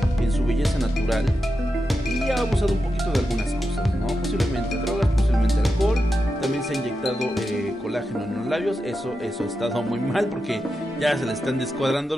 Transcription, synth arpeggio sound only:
0.02 0.08 B3 medium
0.18 0.27 E4 loud
0.34 0.47 D4 medium
0.49 0.63 E4 medium
0.65 0.74 E5 loud
0.81 0.86 B3 medium
0.96 1.05 E4 loud
1.12 1.25 D4 medium
1.28 1.41 E4 medium
1.43 1.52 E5 loud
1.59 1.64 B3 medium
1.74 1.83 E4 loud
1.90 2.04 D4 medium
2.06 2.19 E4 medium
2.21 2.30 E5 loud
2.37 2.42 B3 medium
2.53 2.62 F4 loud
2.68 2.82 D4 medium
2.84 2.97 F4 medium
2.99 3.08 F5 loud
3.15 3.20 C4 medium
3.31 3.40 F4 loud
3.46 3.60 D4 medium
3.62 3.75 F4 medium
3.78 3.87 F5 loud
3.93 3.99 C4 medium
4.09 4.18 F4 loud
4.24 4.38 D4 medium
4.40 4.54 F4 medium
4.56 4.65 F5 loud
4.71 4.77 C4 medium
4.87 4.96 F4 loud
5.03 5.16 E4 medium
5.18 5.32 G4 medium
5.34 5.43 G5 loud
5.49 5.55 D4 medium
5.65 5.74 G4 loud
5.81 5.94 E4 medium
5.96 6.10 G4 medium
6.12 6.21 G5 loud
6.28 6.33 D4 medium
6.43 6.52 G4 loud
6.59 6.72 G4 loud
6.74 6.83 G4 medium
6.90 6.99 E4 medium
7.06 7.11 G4 loud
7.21 7.30 G4 medium
7.53 7.58 B3 medium
7.68 7.77 F4 loud
7.84 7.97 D4 medium
7.99 8.13 F4 medium
8.15 8.24 F5 medium
8.31 8.36 B3 medium
8.46 8.55 F4 loud
8.62 8.75 D4 medium
8.78 8.91 F4 medium
8.93 9.02 F5 loud
9.09 9.14 B3 medium
9.24 9.33 F4 loud
9.40 9.54 D4 medium
9.56 9.69 F4 medium
9.71 9.80 F5 loud
9.87 9.92 B3 medium
10.03 10.12 E4 loud
10.18 10.32 D4 medium
10.34 10.47 E4 medium
10.49 10.58 E5 loud
10.65 10.70 B3 medium
10.81 10.90 E4 loud
10.96 11.10 D4 medium
11.12 11.25 E4 medium
11.28 11.37 E5 loud
11.43 11.49 B3 medium
11.59 11.68 E4 loud
11.74 11.88 D4 medium
11.90 11.93 E4 medium

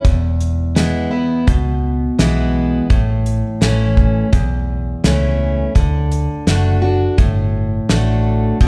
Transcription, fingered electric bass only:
0.05 1.06 E1 medium
1.48 2.08 C#2 medium
2.19 2.80 B1 medium
2.90 3.41 A1 medium
3.61 4.22 A1 medium
4.33 4.94 B1 medium
5.04 5.65 C#2 medium
5.76 6.27 D2 medium
6.47 7.07 F#1 medium
7.19 7.79 G1 medium
7.90 8.51 A1 medium
8.61 8.67 B1 medium

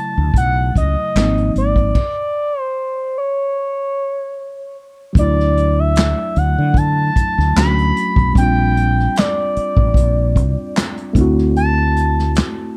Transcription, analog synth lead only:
0.00 0.36 A5 loud
0.38 0.74 F#5 loud
0.78 1.52 D#5 loud
1.58 2.61 D5 loud
2.61 3.19 C5 loud
3.18 4.77 C#5 medium
5.19 5.81 D5 loud
5.79 6.39 E5 loud
6.38 6.79 F#5 medium
6.77 7.56 A5 loud
7.58 8.32 B5 loud
8.38 9.19 G5 loud
9.18 10.76 D5 medium
11.57 12.32 A5 loud

